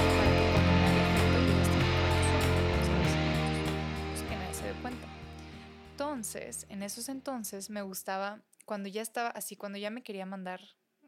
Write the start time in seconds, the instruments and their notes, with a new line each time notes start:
Already playing: picked electric bass F1, distorted electric guitar F2 C3 C4, overdriven electric guitar F3 C4 D#4 A4, clean electric guitar C4 D#4 A4, string machine A4 F5 D#6
0.10 tambourine
0.26 picked electric bass F1, clean electric guitar A4, cajon bass
0.40 tambourine
0.55 picked electric bass F1, distorted electric guitar F2 C3, overdriven electric guitar F3 C4 D#4, clean electric guitar C4, cajon bass
0.60 overdriven electric guitar A4
0.86 picked electric bass F1, clean electric guitar D#4, tambourine
1.17 picked electric bass F1, clean electric guitar C4, cajon slap, tambourine
1.36 cajon slap
1.47 picked electric bass F1, clean electric guitar C4, tambourine
1.78 picked electric bass F1, distorted electric guitar F2 C3, overdriven electric guitar F3 C4 D#4, clean electric guitar D#4, cajon bass, tambourine
1.82 overdriven electric guitar A4
2.10 picked electric bass F1, clean electric guitar A4, tambourine
2.41 picked electric bass F1, clean electric guitar D#4, cajon slap, tambourine
2.56 tambourine
2.73 picked electric bass D2, clean electric guitar A4, cajon bass
2.88 tambourine
3.02 picked electric bass D#2, overdriven electric guitar D#3 G3 A#3 D#4, clean electric guitar G3, string machine G4 F5 D#6, cajon bass
3.06 overdriven electric guitar G4
3.34 picked electric bass D#2, clean electric guitar A#3, tambourine
3.65 picked electric bass D#2, clean electric guitar G3, cajon slap, tambourine
3.96 picked electric bass D#2, clean electric guitar G3, tambourine
4.26 picked electric bass D#2, overdriven electric guitar D#3 G3 A#3 D#4, clean electric guitar A#3, cajon bass, tambourine
4.31 overdriven electric guitar G4
4.59 picked electric bass D#2, clean electric guitar F4, tambourine
4.90 picked electric bass D#2, clean electric guitar A#3, cajon slap, tambourine
5.22 picked electric bass D#2, clean electric guitar F4, cajon bass
5.38 tambourine
5.51 picked electric bass D#2, overdriven electric guitar D#3 G3 A#3 D#4 G4, clean electric guitar G3, cajon bass, tambourine
5.70 tambourine
5.84 picked electric bass D#2, clean electric guitar A#3, tambourine
6.01 tambourine
6.16 picked electric bass D#2, clean electric guitar G3, cajon slap, tambourine
6.47 picked electric bass D#2, clean electric guitar G3, tambourine
6.76 picked electric bass D#2, overdriven electric guitar D#3 G3 A#3 D#4, clean electric guitar A#3, cajon bass
6.81 overdriven electric guitar G4
7.09 picked electric bass D#2, clean electric guitar F4, tambourine
7.41 picked electric bass D#2, clean electric guitar A#3, cajon slap, tambourine
7.57 tambourine
7.72 picked electric bass D#2, clean electric guitar F4, cajon bass
7.89 tambourine